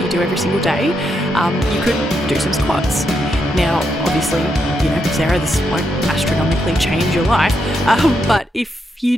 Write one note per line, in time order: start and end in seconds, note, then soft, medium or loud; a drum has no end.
0.00 0.62 G2 medium
0.00 0.41 D3 loud
0.00 0.37 G3 loud
0.00 5.51 A3 medium
0.00 0.15 B3 medium
0.00 1.59 B3 medium
0.00 1.62 B3 loud
0.00 0.40 D4 medium
0.00 0.97 D4 medium
0.00 1.65 D4 medium
0.00 0.68 A4 medium
0.00 1.61 A4 medium
0.00 0.37 B4 loud
0.16 0.64 B3 medium
0.38 0.65 G3 medium
0.38 2.35 D4 medium
0.38 0.65 B4 medium
0.42 0.64 D3 medium
0.63 1.11 G2 medium
0.63 1.13 D3 loud
0.63 1.14 G3 loud
0.63 0.88 B3 medium
0.63 1.37 D5 loud
0.89 1.36 B3 medium
1.12 1.60 G2 medium
1.12 1.38 D3 medium
1.12 1.35 G3 medium
1.12 3.09 A4 medium
1.36 1.59 D3 medium
1.36 1.60 G3 medium
1.36 1.61 B3 medium
1.61 1.79 D2 medium
1.61 2.58 D3 medium
1.61 5.50 D3 medium
1.61 3.57 E3 medium
1.61 1.86 A3 medium
1.61 2.37 A3 loud
1.61 2.33 D4 loud
1.61 5.50 E4 medium
1.61 1.87 A4 medium
1.61 kick loud
1.61 tambourine medium
1.61 crash medium
1.86 2.04 D2 medium
1.86 2.10 A3 medium
1.86 2.11 C5 medium
1.86 ride medium
1.86 tambourine medium
2.10 2.28 D2 medium
2.10 2.59 A3 medium
2.10 2.37 D5 medium
2.10 snare loud
2.10 ride loud
2.10 tambourine loud
2.34 2.53 D2 medium
2.34 2.59 A3 medium
2.34 2.61 D4 medium
2.34 3.58 E4 medium
2.34 2.60 E5 loud
2.34 ride medium
2.34 tambourine medium
2.58 2.77 D2 loud
2.58 3.06 D3 medium
2.58 2.84 A3 medium
2.58 3.09 A3 medium
2.58 3.11 D4 medium
2.58 2.87 E5 loud
2.58 kick medium
2.58 ride medium
2.84 3.01 C2 medium
2.84 3.33 A3 medium
2.84 3.34 F#5 loud
2.84 kick medium
2.84 ride medium
2.84 tambourine medium
3.07 3.27 D2 medium
3.07 3.55 D3 medium
3.07 3.35 A3 medium
3.07 3.31 D4 medium
3.07 5.05 A4 medium
3.07 snare loud
3.07 ride loud
3.07 tambourine medium
3.32 3.51 D2 medium
3.32 3.58 A3 medium
3.32 3.59 D4 medium
3.32 kick medium
3.32 ride medium
3.56 3.92 D2 loud
3.56 4.53 D3 loud
3.56 5.53 E3 medium
3.56 3.82 A3 medium
3.56 4.33 A3 loud
3.56 4.29 D4 loud
3.56 3.80 E5 loud
3.56 kick loud
3.56 ride medium
3.56 tambourine medium
3.81 4.07 A3 medium
3.81 4.08 E5 loud
3.81 ride medium
3.81 tambourine medium
4.06 4.24 D2 medium
4.06 4.56 A3 medium
4.06 4.32 F#5 loud
4.06 snare loud
4.06 ride loud
4.06 tambourine loud
4.30 4.49 D2 medium
4.30 4.56 A3 medium
4.30 4.58 D4 medium
4.30 5.54 E4 medium
4.30 4.57 E5 loud
4.30 ride medium
4.30 tambourine medium
4.54 4.73 D2 loud
4.54 5.02 D3 medium
4.54 5.05 A3 medium
4.54 4.80 A3 medium
4.54 5.06 D4 loud
4.54 4.84 F#5 loud
4.54 kick medium
4.54 ride medium
4.79 4.97 D2 medium
4.79 5.29 A3 medium
4.79 5.08 E5 medium
4.79 kick medium
4.79 ride medium
4.79 tambourine medium
5.04 5.23 D2 medium
5.04 5.52 D3 medium
5.04 5.31 A3 medium
5.04 5.28 D4 medium
5.04 5.57 A4 medium
5.04 5.42 D5 medium
5.04 snare loud
5.04 ride medium
5.04 tambourine medium
5.28 5.46 D2 medium
5.28 5.54 A3 medium
5.28 5.55 A3 medium
5.28 8.38 D4 medium
5.28 kick medium
5.28 ride medium
5.52 5.71 G1 loud
5.52 6.51 G2 loud
5.52 6.28 D3 medium
5.52 6.26 G3 loud
5.52 8.38 A3 medium
5.52 8.38 B3 medium
5.52 5.77 B3 medium
5.52 7.49 B3 medium
5.52 8.38 G4 medium
5.52 5.81 A4 loud
5.52 kick loud
5.52 ride medium
5.52 tambourine medium
5.57 7.52 D4 medium
5.77 5.96 G1 medium
5.77 6.01 B3 medium
5.77 6.06 C5 medium
5.77 ride medium
5.77 tambourine medium
6.02 6.20 G1 medium
6.02 6.50 B3 medium
6.02 6.30 D5 loud
6.02 snare loud
6.02 ride medium
6.02 tambourine medium
6.26 6.45 G1 medium
6.26 6.52 D3 medium
6.26 6.54 G3 medium
6.26 8.22 D4 medium
6.26 6.52 E5 medium
6.26 ride medium
6.26 tambourine medium
6.51 6.69 G1 medium
6.51 6.99 G2 medium
6.51 7.00 D3 medium
6.51 7.02 G3 loud
6.51 6.75 B3 medium
6.51 6.78 E5 loud
6.51 kick medium
6.51 ride medium
6.76 6.93 E1 medium
6.76 7.24 B3 medium
6.76 7.02 F#5 loud
6.76 kick medium
6.76 ride medium
6.76 tambourine medium
7.00 7.18 G1 medium
7.00 7.47 G2 medium
7.00 7.27 D3 medium
7.00 7.23 G3 medium
7.00 8.23 A4 medium
7.00 7.28 E5 loud
7.00 snare loud
7.00 ride loud
7.00 tambourine medium
7.25 7.42 G1 medium
7.25 7.49 D3 medium
7.25 7.51 G3 medium
7.25 7.48 B3 medium
7.25 7.48 D5 medium
7.25 kick medium
7.25 ride medium
7.49 7.84 G1 medium
7.49 8.38 G2 loud
7.49 8.25 D3 loud
7.49 8.22 G3 loud
7.49 7.73 B3 medium
7.49 8.38 B3 loud
7.49 8.38 D4 loud
7.49 8.38 D5 loud
7.49 kick loud
7.49 ride medium
7.49 tambourine medium
7.74 7.98 B3 medium
7.74 ride medium
7.74 tambourine medium
7.87 snare soft
7.98 8.16 G1 medium
7.98 8.38 B3 medium
7.98 snare loud
7.98 ride loud
7.98 tambourine loud
8.22 8.38 G1 medium
8.22 8.38 G3 medium
8.22 8.38 D4 medium
8.22 ride medium
8.26 8.38 D3 medium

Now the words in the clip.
you do every single day, um, you could do some squats. Now, obviously, you know, Sarah, this won't astronomically change your life, um, but if you